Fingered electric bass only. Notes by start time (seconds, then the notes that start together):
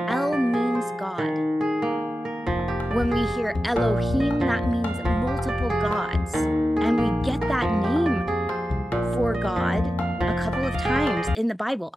2.48 F1
3.12 F1
3.55 F2
3.76 A#1
4.40 F2
5.04 F1
5.69 F1
6.13 F2
6.34 D#2
6.99 A#1
7.64 F2
8.27 F2
8.71 C2
8.92 A#1
9.57 F2
10.21 F1
10.85 F1
11.27 F2